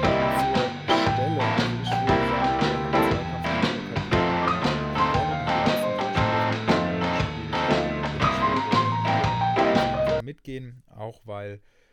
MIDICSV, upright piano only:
0, 0, Header, 1, 2, 480
1, 0, Start_track
1, 0, Tempo, 511073
1, 38, Time_signature, 4, 2, 24, 8
1, 9583, End_track
2, 0, Start_track
2, 0, Title_t, "Upright piano"
2, 0, Program_c, 0, 0
2, 38, Note_on_c, 0, 75, 82
2, 193, Note_off_c, 0, 75, 0
2, 212, Note_on_c, 0, 79, 72
2, 335, Note_off_c, 0, 79, 0
2, 349, Note_on_c, 0, 79, 88
2, 613, Note_off_c, 0, 79, 0
2, 999, Note_on_c, 0, 79, 92
2, 1307, Note_on_c, 0, 81, 76
2, 1312, Note_off_c, 0, 79, 0
2, 1754, Note_on_c, 0, 78, 60
2, 1779, Note_off_c, 0, 78, 0
2, 1779, Note_off_c, 0, 81, 0
2, 1799, Note_on_c, 0, 79, 85
2, 2257, Note_off_c, 0, 79, 0
2, 2271, Note_on_c, 0, 79, 84
2, 3207, Note_off_c, 0, 79, 0
2, 4152, Note_on_c, 0, 86, 66
2, 4199, Note_off_c, 0, 86, 0
2, 4202, Note_on_c, 0, 87, 98
2, 4510, Note_off_c, 0, 87, 0
2, 4685, Note_on_c, 0, 84, 82
2, 4828, Note_on_c, 0, 79, 86
2, 4836, Note_off_c, 0, 84, 0
2, 4986, Note_on_c, 0, 77, 84
2, 4988, Note_off_c, 0, 79, 0
2, 5146, Note_off_c, 0, 77, 0
2, 5166, Note_on_c, 0, 79, 83
2, 5303, Note_on_c, 0, 75, 86
2, 5317, Note_off_c, 0, 79, 0
2, 5465, Note_off_c, 0, 75, 0
2, 5472, Note_on_c, 0, 72, 82
2, 5629, Note_off_c, 0, 72, 0
2, 5637, Note_on_c, 0, 67, 80
2, 5792, Note_off_c, 0, 67, 0
2, 5792, Note_on_c, 0, 72, 88
2, 5943, Note_on_c, 0, 69, 86
2, 5949, Note_off_c, 0, 72, 0
2, 7352, Note_off_c, 0, 69, 0
2, 7738, Note_on_c, 0, 87, 104
2, 7882, Note_off_c, 0, 87, 0
2, 7903, Note_on_c, 0, 84, 86
2, 8045, Note_off_c, 0, 84, 0
2, 8051, Note_on_c, 0, 82, 88
2, 8199, Note_off_c, 0, 82, 0
2, 8220, Note_on_c, 0, 84, 93
2, 8363, Note_off_c, 0, 84, 0
2, 8377, Note_on_c, 0, 82, 86
2, 8522, Note_off_c, 0, 82, 0
2, 8532, Note_on_c, 0, 79, 89
2, 8679, Note_off_c, 0, 79, 0
2, 8695, Note_on_c, 0, 82, 84
2, 8839, Note_on_c, 0, 79, 92
2, 8841, Note_off_c, 0, 82, 0
2, 8992, Note_off_c, 0, 79, 0
2, 9023, Note_on_c, 0, 75, 86
2, 9165, Note_off_c, 0, 75, 0
2, 9165, Note_on_c, 0, 79, 88
2, 9315, Note_off_c, 0, 79, 0
2, 9334, Note_on_c, 0, 75, 89
2, 9480, Note_off_c, 0, 75, 0
2, 9487, Note_on_c, 0, 70, 82
2, 9583, Note_off_c, 0, 70, 0
2, 9583, End_track
0, 0, End_of_file